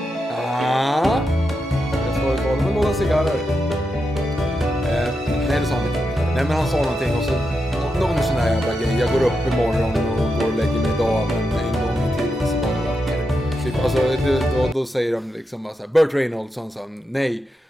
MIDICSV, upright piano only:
0, 0, Header, 1, 2, 480
1, 0, Start_track
1, 0, Tempo, 445765
1, 1122, Time_signature, 4, 2, 24, 8
1, 15854, End_track
2, 0, Start_track
2, 0, Title_t, "Upright piano"
2, 0, Program_c, 0, 0
2, 0, Note_on_c, 0, 52, 47
2, 0, Note_on_c, 0, 57, 43
2, 0, Note_on_c, 0, 61, 53
2, 0, Note_on_c, 0, 73, 89
2, 139, Note_off_c, 0, 52, 0
2, 141, Note_off_c, 0, 57, 0
2, 143, Note_off_c, 0, 61, 0
2, 159, Note_on_c, 0, 76, 82
2, 176, Note_off_c, 0, 73, 0
2, 313, Note_off_c, 0, 76, 0
2, 330, Note_on_c, 0, 76, 65
2, 403, Note_off_c, 0, 76, 0
2, 403, Note_on_c, 0, 73, 80
2, 849, Note_off_c, 0, 73, 0
2, 1119, Note_on_c, 0, 64, 111
2, 1120, Note_on_c, 0, 61, 127
2, 1124, Note_on_c, 0, 69, 113
2, 1124, Note_on_c, 0, 73, 127
2, 1312, Note_off_c, 0, 61, 0
2, 1312, Note_off_c, 0, 64, 0
2, 1315, Note_off_c, 0, 69, 0
2, 1315, Note_off_c, 0, 73, 0
2, 1363, Note_on_c, 0, 69, 83
2, 1365, Note_on_c, 0, 64, 71
2, 1366, Note_on_c, 0, 73, 86
2, 1369, Note_on_c, 0, 61, 84
2, 1554, Note_off_c, 0, 69, 0
2, 1555, Note_off_c, 0, 64, 0
2, 1556, Note_off_c, 0, 73, 0
2, 1557, Note_off_c, 0, 61, 0
2, 1614, Note_on_c, 0, 61, 96
2, 1614, Note_on_c, 0, 69, 80
2, 1615, Note_on_c, 0, 64, 87
2, 1618, Note_on_c, 0, 73, 111
2, 1800, Note_off_c, 0, 61, 0
2, 1800, Note_off_c, 0, 64, 0
2, 1800, Note_off_c, 0, 69, 0
2, 1802, Note_off_c, 0, 73, 0
2, 1846, Note_on_c, 0, 64, 74
2, 1849, Note_on_c, 0, 61, 80
2, 1849, Note_on_c, 0, 69, 71
2, 1852, Note_on_c, 0, 76, 98
2, 2036, Note_off_c, 0, 64, 0
2, 2037, Note_off_c, 0, 61, 0
2, 2037, Note_off_c, 0, 69, 0
2, 2038, Note_off_c, 0, 76, 0
2, 2071, Note_on_c, 0, 61, 117
2, 2074, Note_on_c, 0, 69, 110
2, 2074, Note_on_c, 0, 73, 127
2, 2075, Note_on_c, 0, 64, 101
2, 2268, Note_off_c, 0, 61, 0
2, 2269, Note_off_c, 0, 69, 0
2, 2269, Note_off_c, 0, 73, 0
2, 2270, Note_off_c, 0, 64, 0
2, 2322, Note_on_c, 0, 61, 95
2, 2322, Note_on_c, 0, 73, 105
2, 2324, Note_on_c, 0, 64, 74
2, 2328, Note_on_c, 0, 69, 84
2, 2513, Note_off_c, 0, 61, 0
2, 2513, Note_off_c, 0, 73, 0
2, 2514, Note_off_c, 0, 64, 0
2, 2516, Note_off_c, 0, 69, 0
2, 2560, Note_on_c, 0, 61, 95
2, 2560, Note_on_c, 0, 64, 87
2, 2566, Note_on_c, 0, 69, 87
2, 2566, Note_on_c, 0, 73, 104
2, 2752, Note_off_c, 0, 61, 0
2, 2752, Note_off_c, 0, 64, 0
2, 2755, Note_off_c, 0, 69, 0
2, 2755, Note_off_c, 0, 73, 0
2, 2792, Note_on_c, 0, 64, 87
2, 2796, Note_on_c, 0, 61, 97
2, 2796, Note_on_c, 0, 69, 93
2, 2797, Note_on_c, 0, 76, 115
2, 2988, Note_off_c, 0, 64, 0
2, 2990, Note_off_c, 0, 61, 0
2, 2990, Note_off_c, 0, 69, 0
2, 2991, Note_off_c, 0, 76, 0
2, 3032, Note_on_c, 0, 62, 127
2, 3034, Note_on_c, 0, 67, 116
2, 3036, Note_on_c, 0, 74, 127
2, 3039, Note_on_c, 0, 71, 121
2, 3228, Note_off_c, 0, 62, 0
2, 3229, Note_off_c, 0, 67, 0
2, 3230, Note_off_c, 0, 74, 0
2, 3231, Note_off_c, 0, 71, 0
2, 3278, Note_on_c, 0, 71, 82
2, 3279, Note_on_c, 0, 62, 91
2, 3279, Note_on_c, 0, 67, 77
2, 3283, Note_on_c, 0, 74, 105
2, 3471, Note_off_c, 0, 67, 0
2, 3471, Note_off_c, 0, 71, 0
2, 3472, Note_off_c, 0, 62, 0
2, 3474, Note_off_c, 0, 74, 0
2, 3504, Note_on_c, 0, 67, 92
2, 3506, Note_on_c, 0, 62, 95
2, 3508, Note_on_c, 0, 74, 105
2, 3511, Note_on_c, 0, 71, 89
2, 3704, Note_off_c, 0, 67, 0
2, 3705, Note_off_c, 0, 62, 0
2, 3706, Note_off_c, 0, 74, 0
2, 3708, Note_off_c, 0, 71, 0
2, 3740, Note_on_c, 0, 74, 93
2, 3742, Note_on_c, 0, 67, 79
2, 3743, Note_on_c, 0, 62, 81
2, 3744, Note_on_c, 0, 71, 76
2, 3942, Note_off_c, 0, 74, 0
2, 3943, Note_off_c, 0, 62, 0
2, 3943, Note_off_c, 0, 67, 0
2, 3944, Note_off_c, 0, 71, 0
2, 3982, Note_on_c, 0, 62, 123
2, 3986, Note_on_c, 0, 71, 106
2, 3988, Note_on_c, 0, 74, 126
2, 3990, Note_on_c, 0, 67, 108
2, 4183, Note_off_c, 0, 62, 0
2, 4185, Note_off_c, 0, 71, 0
2, 4186, Note_off_c, 0, 74, 0
2, 4187, Note_off_c, 0, 67, 0
2, 4231, Note_on_c, 0, 62, 95
2, 4233, Note_on_c, 0, 71, 81
2, 4233, Note_on_c, 0, 74, 98
2, 4237, Note_on_c, 0, 67, 84
2, 4427, Note_off_c, 0, 62, 0
2, 4428, Note_off_c, 0, 71, 0
2, 4428, Note_off_c, 0, 74, 0
2, 4430, Note_off_c, 0, 67, 0
2, 4472, Note_on_c, 0, 71, 81
2, 4472, Note_on_c, 0, 74, 104
2, 4473, Note_on_c, 0, 62, 99
2, 4473, Note_on_c, 0, 67, 87
2, 4668, Note_off_c, 0, 62, 0
2, 4668, Note_off_c, 0, 67, 0
2, 4668, Note_off_c, 0, 71, 0
2, 4668, Note_off_c, 0, 74, 0
2, 4712, Note_on_c, 0, 62, 102
2, 4712, Note_on_c, 0, 71, 95
2, 4717, Note_on_c, 0, 67, 91
2, 4717, Note_on_c, 0, 74, 118
2, 4908, Note_off_c, 0, 62, 0
2, 4908, Note_off_c, 0, 71, 0
2, 4910, Note_off_c, 0, 67, 0
2, 4910, Note_off_c, 0, 74, 0
2, 4958, Note_on_c, 0, 62, 126
2, 4962, Note_on_c, 0, 66, 120
2, 4962, Note_on_c, 0, 74, 127
2, 4963, Note_on_c, 0, 71, 123
2, 5151, Note_off_c, 0, 62, 0
2, 5152, Note_off_c, 0, 66, 0
2, 5152, Note_off_c, 0, 74, 0
2, 5153, Note_off_c, 0, 71, 0
2, 5195, Note_on_c, 0, 71, 76
2, 5195, Note_on_c, 0, 73, 97
2, 5196, Note_on_c, 0, 62, 88
2, 5199, Note_on_c, 0, 66, 87
2, 5389, Note_off_c, 0, 62, 0
2, 5389, Note_off_c, 0, 71, 0
2, 5389, Note_off_c, 0, 73, 0
2, 5391, Note_off_c, 0, 66, 0
2, 5430, Note_on_c, 0, 66, 97
2, 5432, Note_on_c, 0, 62, 97
2, 5432, Note_on_c, 0, 71, 88
2, 5435, Note_on_c, 0, 74, 104
2, 5626, Note_off_c, 0, 66, 0
2, 5627, Note_off_c, 0, 62, 0
2, 5627, Note_off_c, 0, 71, 0
2, 5629, Note_off_c, 0, 74, 0
2, 5668, Note_on_c, 0, 62, 80
2, 5671, Note_on_c, 0, 76, 88
2, 5673, Note_on_c, 0, 66, 69
2, 5674, Note_on_c, 0, 71, 77
2, 5865, Note_off_c, 0, 62, 0
2, 5867, Note_off_c, 0, 76, 0
2, 5868, Note_off_c, 0, 66, 0
2, 5868, Note_off_c, 0, 71, 0
2, 5917, Note_on_c, 0, 62, 116
2, 5920, Note_on_c, 0, 66, 117
2, 5921, Note_on_c, 0, 71, 105
2, 5924, Note_on_c, 0, 74, 127
2, 6110, Note_off_c, 0, 62, 0
2, 6111, Note_off_c, 0, 66, 0
2, 6112, Note_off_c, 0, 71, 0
2, 6113, Note_off_c, 0, 74, 0
2, 6157, Note_on_c, 0, 62, 82
2, 6159, Note_on_c, 0, 66, 88
2, 6160, Note_on_c, 0, 71, 81
2, 6161, Note_on_c, 0, 74, 102
2, 6350, Note_off_c, 0, 62, 0
2, 6351, Note_off_c, 0, 66, 0
2, 6351, Note_off_c, 0, 71, 0
2, 6352, Note_off_c, 0, 74, 0
2, 6396, Note_on_c, 0, 66, 90
2, 6397, Note_on_c, 0, 71, 87
2, 6398, Note_on_c, 0, 62, 99
2, 6400, Note_on_c, 0, 76, 106
2, 6589, Note_off_c, 0, 66, 0
2, 6590, Note_off_c, 0, 62, 0
2, 6590, Note_off_c, 0, 71, 0
2, 6591, Note_off_c, 0, 76, 0
2, 6638, Note_on_c, 0, 71, 98
2, 6639, Note_on_c, 0, 74, 113
2, 6642, Note_on_c, 0, 64, 100
2, 6644, Note_on_c, 0, 68, 100
2, 7022, Note_off_c, 0, 71, 0
2, 7023, Note_off_c, 0, 74, 0
2, 7024, Note_off_c, 0, 64, 0
2, 7025, Note_off_c, 0, 68, 0
2, 7117, Note_on_c, 0, 64, 84
2, 7119, Note_on_c, 0, 68, 78
2, 7119, Note_on_c, 0, 71, 80
2, 7119, Note_on_c, 0, 74, 97
2, 7310, Note_off_c, 0, 64, 0
2, 7310, Note_off_c, 0, 68, 0
2, 7310, Note_off_c, 0, 71, 0
2, 7310, Note_off_c, 0, 74, 0
2, 7350, Note_on_c, 0, 64, 95
2, 7353, Note_on_c, 0, 74, 107
2, 7357, Note_on_c, 0, 68, 84
2, 7359, Note_on_c, 0, 71, 90
2, 7546, Note_off_c, 0, 64, 0
2, 7547, Note_off_c, 0, 74, 0
2, 7549, Note_off_c, 0, 68, 0
2, 7550, Note_off_c, 0, 71, 0
2, 7586, Note_on_c, 0, 64, 82
2, 7586, Note_on_c, 0, 71, 79
2, 7587, Note_on_c, 0, 74, 88
2, 7590, Note_on_c, 0, 68, 80
2, 7784, Note_off_c, 0, 64, 0
2, 7784, Note_off_c, 0, 71, 0
2, 7784, Note_off_c, 0, 74, 0
2, 7786, Note_off_c, 0, 68, 0
2, 7836, Note_on_c, 0, 71, 110
2, 7838, Note_on_c, 0, 68, 97
2, 7841, Note_on_c, 0, 64, 110
2, 7841, Note_on_c, 0, 74, 127
2, 8029, Note_off_c, 0, 71, 0
2, 8030, Note_off_c, 0, 68, 0
2, 8031, Note_off_c, 0, 64, 0
2, 8031, Note_off_c, 0, 74, 0
2, 8074, Note_on_c, 0, 71, 79
2, 8075, Note_on_c, 0, 68, 77
2, 8079, Note_on_c, 0, 64, 84
2, 8081, Note_on_c, 0, 74, 96
2, 8268, Note_off_c, 0, 68, 0
2, 8268, Note_off_c, 0, 71, 0
2, 8270, Note_off_c, 0, 64, 0
2, 8271, Note_off_c, 0, 74, 0
2, 8311, Note_on_c, 0, 64, 89
2, 8311, Note_on_c, 0, 74, 101
2, 8315, Note_on_c, 0, 71, 85
2, 8316, Note_on_c, 0, 68, 85
2, 8506, Note_off_c, 0, 64, 0
2, 8506, Note_off_c, 0, 74, 0
2, 8508, Note_off_c, 0, 71, 0
2, 8509, Note_off_c, 0, 68, 0
2, 8552, Note_on_c, 0, 68, 83
2, 8558, Note_on_c, 0, 74, 108
2, 8559, Note_on_c, 0, 64, 99
2, 8561, Note_on_c, 0, 71, 82
2, 8747, Note_off_c, 0, 68, 0
2, 8750, Note_off_c, 0, 64, 0
2, 8750, Note_off_c, 0, 74, 0
2, 8751, Note_off_c, 0, 71, 0
2, 8787, Note_on_c, 0, 64, 127
2, 8791, Note_on_c, 0, 69, 122
2, 8794, Note_on_c, 0, 73, 120
2, 8798, Note_on_c, 0, 76, 127
2, 8984, Note_off_c, 0, 64, 0
2, 8986, Note_off_c, 0, 69, 0
2, 8988, Note_off_c, 0, 73, 0
2, 8989, Note_off_c, 0, 76, 0
2, 9029, Note_on_c, 0, 64, 92
2, 9035, Note_on_c, 0, 73, 88
2, 9035, Note_on_c, 0, 76, 92
2, 9036, Note_on_c, 0, 69, 79
2, 9225, Note_off_c, 0, 64, 0
2, 9228, Note_off_c, 0, 73, 0
2, 9228, Note_off_c, 0, 76, 0
2, 9229, Note_off_c, 0, 69, 0
2, 9277, Note_on_c, 0, 64, 104
2, 9277, Note_on_c, 0, 69, 89
2, 9280, Note_on_c, 0, 73, 89
2, 9281, Note_on_c, 0, 76, 111
2, 9469, Note_off_c, 0, 64, 0
2, 9469, Note_off_c, 0, 69, 0
2, 9470, Note_off_c, 0, 73, 0
2, 9471, Note_off_c, 0, 76, 0
2, 9522, Note_on_c, 0, 73, 83
2, 9524, Note_on_c, 0, 64, 91
2, 9524, Note_on_c, 0, 69, 68
2, 9526, Note_on_c, 0, 76, 82
2, 9712, Note_off_c, 0, 64, 0
2, 9712, Note_off_c, 0, 69, 0
2, 9712, Note_off_c, 0, 73, 0
2, 9713, Note_off_c, 0, 76, 0
2, 9753, Note_on_c, 0, 64, 117
2, 9757, Note_on_c, 0, 73, 102
2, 9758, Note_on_c, 0, 69, 112
2, 9760, Note_on_c, 0, 76, 127
2, 9947, Note_off_c, 0, 64, 0
2, 9949, Note_off_c, 0, 73, 0
2, 9950, Note_off_c, 0, 69, 0
2, 9950, Note_off_c, 0, 76, 0
2, 9994, Note_on_c, 0, 64, 92
2, 9995, Note_on_c, 0, 69, 84
2, 9997, Note_on_c, 0, 73, 84
2, 9999, Note_on_c, 0, 78, 100
2, 10188, Note_off_c, 0, 64, 0
2, 10188, Note_off_c, 0, 69, 0
2, 10189, Note_off_c, 0, 73, 0
2, 10190, Note_off_c, 0, 78, 0
2, 10245, Note_on_c, 0, 69, 81
2, 10246, Note_on_c, 0, 73, 85
2, 10250, Note_on_c, 0, 64, 99
2, 10252, Note_on_c, 0, 76, 105
2, 10433, Note_off_c, 0, 69, 0
2, 10433, Note_off_c, 0, 73, 0
2, 10435, Note_off_c, 0, 64, 0
2, 10436, Note_off_c, 0, 76, 0
2, 10481, Note_on_c, 0, 64, 103
2, 10483, Note_on_c, 0, 69, 90
2, 10484, Note_on_c, 0, 73, 91
2, 10488, Note_on_c, 0, 76, 114
2, 10671, Note_off_c, 0, 64, 0
2, 10672, Note_off_c, 0, 69, 0
2, 10672, Note_off_c, 0, 73, 0
2, 10674, Note_off_c, 0, 76, 0
2, 10706, Note_on_c, 0, 71, 121
2, 10708, Note_on_c, 0, 62, 127
2, 10711, Note_on_c, 0, 74, 127
2, 10713, Note_on_c, 0, 67, 116
2, 10904, Note_off_c, 0, 71, 0
2, 10905, Note_off_c, 0, 62, 0
2, 10906, Note_off_c, 0, 74, 0
2, 10907, Note_off_c, 0, 67, 0
2, 10958, Note_on_c, 0, 62, 95
2, 10959, Note_on_c, 0, 67, 82
2, 10959, Note_on_c, 0, 74, 97
2, 10960, Note_on_c, 0, 71, 85
2, 11149, Note_off_c, 0, 62, 0
2, 11150, Note_off_c, 0, 67, 0
2, 11150, Note_off_c, 0, 74, 0
2, 11151, Note_off_c, 0, 71, 0
2, 11190, Note_on_c, 0, 67, 95
2, 11191, Note_on_c, 0, 74, 109
2, 11193, Note_on_c, 0, 62, 102
2, 11195, Note_on_c, 0, 71, 81
2, 11385, Note_off_c, 0, 67, 0
2, 11386, Note_off_c, 0, 74, 0
2, 11387, Note_off_c, 0, 62, 0
2, 11388, Note_off_c, 0, 71, 0
2, 11431, Note_on_c, 0, 62, 82
2, 11433, Note_on_c, 0, 67, 74
2, 11433, Note_on_c, 0, 71, 70
2, 11434, Note_on_c, 0, 74, 99
2, 11626, Note_off_c, 0, 62, 0
2, 11627, Note_off_c, 0, 67, 0
2, 11627, Note_off_c, 0, 71, 0
2, 11627, Note_off_c, 0, 74, 0
2, 11665, Note_on_c, 0, 67, 105
2, 11667, Note_on_c, 0, 62, 116
2, 11670, Note_on_c, 0, 71, 110
2, 11672, Note_on_c, 0, 74, 127
2, 11863, Note_off_c, 0, 67, 0
2, 11864, Note_off_c, 0, 62, 0
2, 11865, Note_off_c, 0, 71, 0
2, 11866, Note_off_c, 0, 74, 0
2, 11912, Note_on_c, 0, 62, 91
2, 11913, Note_on_c, 0, 67, 91
2, 11913, Note_on_c, 0, 74, 101
2, 11914, Note_on_c, 0, 83, 73
2, 11920, Note_on_c, 0, 71, 80
2, 12107, Note_off_c, 0, 62, 0
2, 12107, Note_off_c, 0, 67, 0
2, 12107, Note_off_c, 0, 74, 0
2, 12110, Note_off_c, 0, 71, 0
2, 12139, Note_off_c, 0, 83, 0
2, 12160, Note_on_c, 0, 67, 89
2, 12161, Note_on_c, 0, 74, 101
2, 12163, Note_on_c, 0, 62, 96
2, 12165, Note_on_c, 0, 71, 94
2, 12350, Note_off_c, 0, 67, 0
2, 12352, Note_off_c, 0, 62, 0
2, 12352, Note_off_c, 0, 74, 0
2, 12353, Note_off_c, 0, 71, 0
2, 12398, Note_on_c, 0, 62, 98
2, 12401, Note_on_c, 0, 67, 96
2, 12401, Note_on_c, 0, 71, 91
2, 12401, Note_on_c, 0, 74, 113
2, 12589, Note_off_c, 0, 62, 0
2, 12591, Note_off_c, 0, 67, 0
2, 12591, Note_off_c, 0, 71, 0
2, 12591, Note_off_c, 0, 74, 0
2, 12639, Note_on_c, 0, 62, 127
2, 12639, Note_on_c, 0, 66, 117
2, 12645, Note_on_c, 0, 71, 112
2, 12647, Note_on_c, 0, 74, 127
2, 12830, Note_off_c, 0, 62, 0
2, 12830, Note_off_c, 0, 66, 0
2, 12833, Note_off_c, 0, 71, 0
2, 12834, Note_off_c, 0, 74, 0
2, 12880, Note_on_c, 0, 62, 89
2, 12885, Note_on_c, 0, 66, 78
2, 12886, Note_on_c, 0, 74, 102
2, 12890, Note_on_c, 0, 71, 85
2, 13070, Note_off_c, 0, 62, 0
2, 13073, Note_off_c, 0, 66, 0
2, 13073, Note_off_c, 0, 74, 0
2, 13076, Note_off_c, 0, 71, 0
2, 13115, Note_on_c, 0, 62, 105
2, 13116, Note_on_c, 0, 71, 94
2, 13122, Note_on_c, 0, 66, 90
2, 13122, Note_on_c, 0, 74, 105
2, 13308, Note_off_c, 0, 62, 0
2, 13308, Note_off_c, 0, 71, 0
2, 13311, Note_off_c, 0, 66, 0
2, 13311, Note_off_c, 0, 74, 0
2, 13352, Note_on_c, 0, 74, 100
2, 13354, Note_on_c, 0, 66, 85
2, 13356, Note_on_c, 0, 62, 82
2, 13358, Note_on_c, 0, 71, 78
2, 13546, Note_off_c, 0, 74, 0
2, 13548, Note_off_c, 0, 62, 0
2, 13548, Note_off_c, 0, 66, 0
2, 13549, Note_off_c, 0, 71, 0
2, 13590, Note_on_c, 0, 66, 112
2, 13592, Note_on_c, 0, 62, 120
2, 13596, Note_on_c, 0, 71, 108
2, 13597, Note_on_c, 0, 74, 127
2, 13786, Note_off_c, 0, 62, 0
2, 13786, Note_off_c, 0, 66, 0
2, 13788, Note_off_c, 0, 71, 0
2, 13789, Note_off_c, 0, 74, 0
2, 13836, Note_on_c, 0, 62, 90
2, 13839, Note_on_c, 0, 74, 98
2, 13842, Note_on_c, 0, 66, 77
2, 13842, Note_on_c, 0, 71, 83
2, 14029, Note_off_c, 0, 62, 0
2, 14030, Note_off_c, 0, 74, 0
2, 14031, Note_off_c, 0, 71, 0
2, 14032, Note_off_c, 0, 66, 0
2, 14087, Note_on_c, 0, 62, 96
2, 14090, Note_on_c, 0, 71, 90
2, 14091, Note_on_c, 0, 66, 82
2, 14092, Note_on_c, 0, 74, 98
2, 14274, Note_off_c, 0, 62, 0
2, 14276, Note_off_c, 0, 66, 0
2, 14276, Note_off_c, 0, 71, 0
2, 14277, Note_off_c, 0, 74, 0
2, 14311, Note_on_c, 0, 66, 92
2, 14312, Note_on_c, 0, 62, 108
2, 14312, Note_on_c, 0, 74, 121
2, 14313, Note_on_c, 0, 69, 90
2, 14699, Note_off_c, 0, 62, 0
2, 14699, Note_off_c, 0, 66, 0
2, 14699, Note_off_c, 0, 69, 0
2, 14699, Note_off_c, 0, 74, 0
2, 14794, Note_on_c, 0, 73, 104
2, 14795, Note_on_c, 0, 62, 97
2, 14798, Note_on_c, 0, 69, 85
2, 14800, Note_on_c, 0, 66, 73
2, 14988, Note_off_c, 0, 62, 0
2, 14988, Note_off_c, 0, 73, 0
2, 14990, Note_off_c, 0, 69, 0
2, 14991, Note_off_c, 0, 66, 0
2, 15035, Note_on_c, 0, 66, 97
2, 15036, Note_on_c, 0, 62, 102
2, 15040, Note_on_c, 0, 69, 97
2, 15041, Note_on_c, 0, 73, 102
2, 15228, Note_off_c, 0, 66, 0
2, 15229, Note_off_c, 0, 62, 0
2, 15231, Note_off_c, 0, 69, 0
2, 15231, Note_off_c, 0, 73, 0
2, 15274, Note_on_c, 0, 66, 82
2, 15275, Note_on_c, 0, 62, 82
2, 15277, Note_on_c, 0, 69, 77
2, 15277, Note_on_c, 0, 74, 91
2, 15468, Note_off_c, 0, 62, 0
2, 15468, Note_off_c, 0, 66, 0
2, 15469, Note_off_c, 0, 69, 0
2, 15469, Note_off_c, 0, 74, 0
2, 15513, Note_on_c, 0, 62, 111
2, 15513, Note_on_c, 0, 69, 107
2, 15516, Note_on_c, 0, 66, 110
2, 15517, Note_on_c, 0, 74, 126
2, 15707, Note_off_c, 0, 69, 0
2, 15708, Note_off_c, 0, 62, 0
2, 15709, Note_off_c, 0, 66, 0
2, 15710, Note_off_c, 0, 74, 0
2, 15746, Note_on_c, 0, 66, 81
2, 15749, Note_on_c, 0, 69, 84
2, 15750, Note_on_c, 0, 62, 86
2, 15750, Note_on_c, 0, 74, 92
2, 15854, Note_off_c, 0, 62, 0
2, 15854, Note_off_c, 0, 66, 0
2, 15854, Note_off_c, 0, 69, 0
2, 15854, Note_off_c, 0, 74, 0
2, 15854, End_track
0, 0, End_of_file